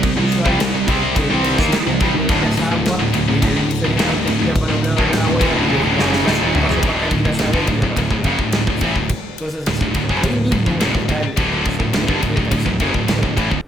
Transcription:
<<
  \new Staff \with { instrumentName = "Distorted electric guitar" } { \clef bass \time 4/4 \tempo 4 = 106 <c g>16 <c g>8 <c g>16 <c g>16 <c g>16 <c g c'>8 <c g>16 <c g c'>8 <ees bes>16 r16 <c g>16 <c g>16 <c g>16 | <d, a,>16 <d, a,>16 <d, a,>16 <d, a,>8 <d, a,>16 <d, a,>16 <d, a,>16 <d, a,>16 <d, a,>8 <d, a,>16 <ees, bes,>16 <d, a,>16 <d, a,>16 <d, a,>16~ | <d, a,>16 <d, a,>8 <d, a,>16 <d, a,>16 <d, a,>16 <ees, bes,>16 <d, a,>16 <ees, bes,>16 <d, a,>16 <fis, cis fis>8 <d, a,>16 <ees, bes,>16 <d, a,>16 <fis, cis>16 | <d, a, d>8 <d, a,>16 <d, a,>16 <d, a,>16 <g, d>16 <d, a,>16 <d, a,>16 <d, a,>16 <d, a,>16 <fis, cis>16 <d, a,>16 <d, a,>16 <d, a,>16 <a, e>16 <d, a,>16 |
r4 <d, a,>16 <d, a,>16 <d, a,>16 <fis, cis>16 <d, a,>8 <d, a,>16 <d, a,>16 <d, a,>16 <d, a,>16 <d, a,>16 r16 | <d, a, d>8 <d, a,>16 <d, a,>16 <d, a,>16 <g, d>16 <d, a,>16 <d, a,>16 <d, a,>16 <d, a,>16 <fis, cis>16 <d, a,>16 <d, a,>16 <d, a,>16 <a, e>16 <d, a,>16 | }
  \new Staff \with { instrumentName = "Distorted electric guitar" } { \clef bass \time 4/4 <c g>16 <c g>8 <c g>16 <c g>16 <c g>16 <c g c'>8 <c g>16 <c g c'>8 <ees bes>16 r16 <c g>16 <c g>16 <c g>16 | <d, a,>16 <d, a,>16 <d, a,>16 <d, a,>8 <d, a,>16 <d, a,>16 <d, a,>16 <d, a,>16 <d, a,>8 <d, a,>16 <ees, bes,>16 <d, a,>16 <d, a,>16 <d, a,>16~ | <d, a,>16 <d, a,>8 <d, a,>16 <d, a,>16 <d, a,>16 <ees, bes,>16 <d, a,>16 <ees, bes,>16 <d, a,>16 <fis, cis fis>8 <d, a,>16 <ees, bes,>16 <d, a,>16 <fis, cis>16 | <d, a, d>8 <d, a,>16 <d, a,>16 <d, a,>16 <g, d>16 <d, a,>16 <d, a,>16 <d, a,>16 <d, a,>16 <fis, cis>16 <d, a,>16 <d, a,>16 <d, a,>16 <a, e>16 <d, a,>16 |
r4 <d, a,>16 <d, a,>16 <d, a,>16 <fis, cis>16 <d, a,>8 <d, a,>16 <d, a,>16 <d, a,>16 <d, a,>16 <d, a,>16 r16 | <d, a, d>8 <d, a,>16 <d, a,>16 <d, a,>16 <g, d>16 <d, a,>16 <d, a,>16 <d, a,>16 <d, a,>16 <fis, cis>16 <d, a,>16 <d, a,>16 <d, a,>16 <a, e>16 <d, a,>16 | }
  \new Staff \with { instrumentName = "Overdriven electric guitar" } { \clef bass \time 4/4 <c g>16 <c g>8 <c g>16 <c g>16 <c g>16 <c g c'>8 <c g>16 <c g c'>8 <ees bes>16 r16 <c g>16 <c g>16 <c g>16 | <d, a,>16 <d, a,>16 <d, a,>16 <d, a,>8 <d, a,>16 <d, a,>16 <d, a,>16 <d, a,>16 <d, a,>8 <d, a,>16 <ees, bes,>16 <d, a,>16 <d, a,>16 <d, a,>16~ | <d, a,>16 <d, a,>8 <d, a,>16 <d, a,>16 <d, a,>16 <ees, bes,>16 <d, a,>16 <ees, bes,>16 <d, a,>16 <fis, cis fis>8 <d, a,>16 <ees, bes,>16 <d, a,>16 <fis, cis>16 | r1 |
r1 | r1 | }
  \new Staff \with { instrumentName = "Picked electric bass" } { \clef bass \time 4/4 c,16 c,8 c,16 c,16 c,16 c,8 c,16 c,8 ees,16 r16 c,16 c,16 c,16 | d,,16 d,,16 d,,16 d,,8 d,,16 d,,16 d,,16 d,,16 d,,8 d,,16 ees,,16 d,,16 d,,16 d,,16~ | d,,16 d,,8 d,,16 d,,16 d,,16 ees,,16 d,,16 ees,,16 d,,16 fis,,8 d,,16 ees,,16 d,,16 fis,,16 | d,,8 d,,16 d,,16 d,,16 g,,16 d,,16 d,,16 d,,16 d,,16 fis,,16 d,,16 d,,16 d,,16 a,,16 d,,16 |
r4 d,,16 d,,16 d,,16 fis,,16 d,,8 d,,16 d,,16 d,,16 d,,16 d,,16 r16 | d,,8 d,,16 d,,16 d,,16 g,,16 d,,16 d,,16 d,,16 d,,16 fis,,16 d,,16 d,,16 d,,16 a,,16 d,,16 | }
  \new DrumStaff \with { instrumentName = "Drums" } \drummode { \time 4/4 <cymc bd>8 <cymc sn>16 bd16 <cymc sn>8 <cymc bd>8 <cymc bd>8 cymc16 bd16 <cymc sn>8 <cymc bd>8 | <cymc bd>8 cymc8 <cymc sn>8 cymc8 <cymc bd>8 cymc8 <cymc sn>8 cymc8 | <cymc bd>8 cymc16 bd16 <cymc sn>8 <cymc bd>8 tommh8 sn16 sn16 sn8 tomfh16 tomfh16 | <bd cymr>8 <bd cymr>16 bd16 <cymr sn>16 bd16 <bd cymr>16 bd16 <bd cymr>16 bd16 <bd cymr>16 bd16 <cymr sn>16 bd16 <bd cymr>16 bd16 |
<bd cymr>8 cymr8 <cymr sn>16 bd16 <bd cymr>16 bd16 <bd cymr>8 <bd cymr>16 bd16 <cymr sn>16 bd16 <bd cymr>8 | <bd cymr>8 <bd cymr>16 bd16 <cymr sn>16 bd16 <bd cymr>16 bd16 <bd cymr>16 bd16 <bd cymr>16 bd16 <cymr sn>16 bd16 <bd cymr>16 bd16 | }
>>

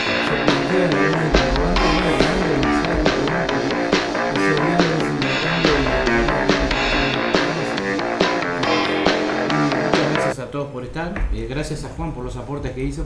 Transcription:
<<
  \new Staff \with { instrumentName = "Picked electric bass" } { \clef bass \time 4/4 \key bes \lydian \tempo 4 = 140 bes,,8 bes,,8 bes,,8 bes,,8 g,8 bes,,8 bes,,8 f,8 | f,,8 f,,8 f,,8 f,,8 d,8 f,,8 f,,8 c,8 | bes,,8 bes,,8 bes,,8 bes,,8 g,8 bes,,8 bes,,8 d,8 | c,8 c,8 c,8 c,8 bes,8 c,8 c,8 bes,,8 |
bes,,8 bes,,8 bes,,8 bes,,8 g,8 bes,,8 bes,,8 f,8 | f,,8 f,,8 f,,8 f,,8 d,8 f,,8 f,,8 c,8 | }
  \new DrumStaff \with { instrumentName = "Drums" } \drummode { \time 4/4 r8 bd8 <hho sn>4 <hho bd>8 bd8 <hho sn>8 bd8 | <cymc bd>8 bd8 <hho sn>4 <hho bd>8 bd8 <hho sn>8 bd8 | <hho bd>8 bd8 <hho sn>4 <hho bd>8 bd8 <hho sn>8 bd8 | <cymc bd>8 bd8 <hho sn>4 <hho bd>8 bd8 <hho sn>8 <cymc bd>8 |
r8 bd8 <hho sn>4 <hho bd>8 bd8 <hho sn>8 bd8 | <cymc bd>8 bd8 <hho sn>4 <hho bd>8 bd8 <hho sn>8 bd8 | }
>>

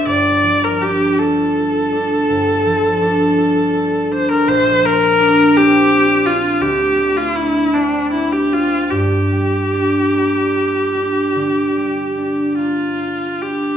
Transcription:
<<
  \new Staff \with { instrumentName = "Viola" } { \time 12/8 \key g \minor \tempo 4. = 53 d''8. bes'16 g'8 a'1 c''16 bes'16 | c''8 bes'4 g'4 f'8 g'8. f'16 e'8 d'8 e'16 g'16 f'8 | g'1~ g'8 f'4 g'8 | }
  \new Staff \with { instrumentName = "Harp" } { \time 12/8 \key g \minor <g,, d' a'>8 f8 d'8 f'8 a'8 d'8 g,,8 f8 d'8 f'8 a'8 d'8 | bes,,8 bes8 d'8 c'8 f'8 d'8 d,8 a8 d'8 c'8 d'8 c'8 | g,8 g8 d'8 bes8 f'8 d'8 d8 g8 d'8 bes8 f'8 d'8 | }
>>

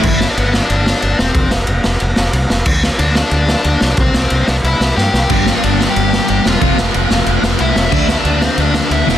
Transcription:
<<
  \new Staff \with { instrumentName = "Lead electric guitar" } { \time 4/4 \key g \mixolydian \tempo 4 = 183 <e' e''>8. <d' d''>16 <b b'>8. <d' d''>4~ <d' d''>16 <d' d''>8 <c' c''>8~ | <c' c''>8 r2. r8 | r4 <d' d''>8 <d' d''>2~ <d' d''>8 | <c' c''>4. <d' d''>8 <e' e''>4 <g' g''>8. <g' g''>16~ |
<g' g''>8. <f' f''>16 <d' d''>8. <g' g''>4~ <g' g''>16 <g' g''>8 <f' f''>8~ | <f' f''>8 r2 r8 <e' e''>8. <e' e''>16~ | <e' e''>8. <d' d''>8. <c' c''>8 <d' d''>4 <e' e''>4 | }
  \new Staff \with { instrumentName = "Distorted electric guitar" } { \time 4/4 \key g \mixolydian r1 | r1 | r1 | r1 |
<g b d' g'>1 | <f a c' f'>1 | <d a d' fis'>2.~ <d a d' fis'>8 <e gis b e'>8 | }
  \new Staff \with { instrumentName = "Distorted electric guitar" } { \clef bass \time 4/4 \key g \mixolydian r1 | r1 | r1 | r1 |
<g, d g>8 r2. r8 | <f, c f>8 r2. r8 | <d a d'>8 r2. <e, b, e>8 | }
  \new Staff \with { instrumentName = "Overdriven electric guitar" } { \clef bass \time 4/4 \key g \mixolydian r1 | r1 | r1 | r1 |
<g, d g>8 r2. r8 | <f, c f>8 r2. r8 | <d a d'>8 r2. <e, b, e>8 | }
  \new Staff \with { instrumentName = "Fretless electric bass" } { \clef bass \time 4/4 \key g \mixolydian g,,4 g,,4 g,,4 g,,8 e,,8 | f,,8 f,,8 f,,8 f,,8 f,,8 f,,8 c,8 f,,8 | d,4 d,4 d,4 d,8 c,8 | c,8 c,8 c,8 c,8 c,8 c,8 g,8 c,8 |
g,,4 g,,4 g,,4 g,,8 e,,8 | f,,8 f,,8 f,,8 f,,8 f,,8 f,,8 c,8 f,,8 | d,4 d,4 d,4 d,8 e,,8 | }
  \new DrumStaff \with { instrumentName = "Drums" } \drummode { \time 4/4 <cymc bd>8 sn8 cymr8 sn8 cymr8 sn8 cymr8 sn8 | <bd cymr>8 sn8 cymr8 sn8 cymr8 sn8 cymr8 sn8 | <cymc bd>8 sn8 cymr8 sn8 cymr8 sn8 cymr8 sn8 | <bd cymr>8 sn8 cymr8 sn8 cymr8 sn8 sn8 sn8 |
<cymc bd cymr>8 sn8 cymr8 sn8 cymr8 sn8 cymr8 sn8 | <bd cymr>8 sn8 cymr8 sn8 cymr8 sn8 cymr8 sn8 | <cymc bd>8 sn8 cymr8 sn8 cymr8 sn8 cymr8 sn8 | }
>>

